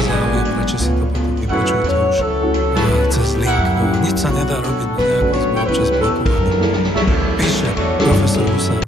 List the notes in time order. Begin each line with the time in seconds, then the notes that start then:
0.00 G#4
0.09 G#1 G#2 F#3 B3 D4 F#4 B4 D5 G#5
0.32 A#3 B3 D4 F#4
0.45 G#2 F#3 B3 D4, closed hi-hat
0.67 G#2, open hi-hat
0.79 C#2 C#3 A3 B3 F4 A4 B4, kick, open hi-hat
1.14 C#3 B3 F4 A4, cross-stick, closed hi-hat
1.37 open hi-hat
1.48 F#2 F#3 A3 C#4 E4 F#4 A4 C#5 F#5, kick, open hi-hat
1.53 B4
1.83 E2 F#3 C#4 E4 A4, closed hi-hat
1.88 C#5
2.19 C#2 F#3 C#4 E4 A4, kick, open hi-hat
2.41 A3 C#4 E4 F#4
2.54 F#3 C#4 E4 A4, cross-stick, closed hi-hat
2.75 E4 B4 C#5 A5, snare, ride
2.88 C#2 C#3 B3 E4 G4
3.12 G4
3.23 C#3 B3 E4 G4, closed hi-hat
3.46 E4 G4 A#4 F#5, open hi-hat
3.58 F#2 F#3 A#3 E4 G4, kick, open hi-hat
3.80 A#3 C#4 E4 G4
3.93 F#3 A#3 E4 G4, cross-stick, closed hi-hat
4.15 C#2, open hi-hat
4.28 B1 B3 D4 F#4 A4 C#5, kick, open hi-hat
4.63 B3 D4 A4 C#5, closed hi-hat
4.97 F#1 B3 D4 A4 B4 C#5, kick, snare, open hi-hat
5.21 A3 C#4 D4 F#4, kick
5.32 B3 D4 A4 C#5, cross-stick, closed hi-hat
5.55 E4 B4 C#5 G5, open hi-hat
5.66 C#2 C#3 B3 C#4 E4 G4 B4, kick, open hi-hat
5.91 snare
6.01 F2 C#3 B3 E4 A4, closed hi-hat
6.05 G4
6.24 A#4, kick, ride
6.38 F#2 F#3 D4 E4 A#4
6.50 snare
6.59 A#3 D4 E4 A4, snare
6.72 F#3 D4 E4 A#4, snare
6.84 snare
6.95 C2 D4 A4 C#5 E5, snare
7.06 D2 B2 E3 F#3 A3 C#4 D4 A4, kick, crash
7.42 F#2 B2 E3 A3 D4, kick, snare, hi-hat pedal, ride
7.65 A3 D4 F#4 B4, ride
7.76 E2 B2 E3 A3 D4 F#4 C#5, kick, ride
7.99 F#3 C#4 D4 E4 F#4 A4, snare, ride
8.11 G2 B2 E3 A3 D4, hi-hat pedal
8.34 F#3 A3 C#4 E4 F#4 G#4 A4, muted upright bass stroke, ride
8.46 F#2 E3 A3 C#4, kick, ride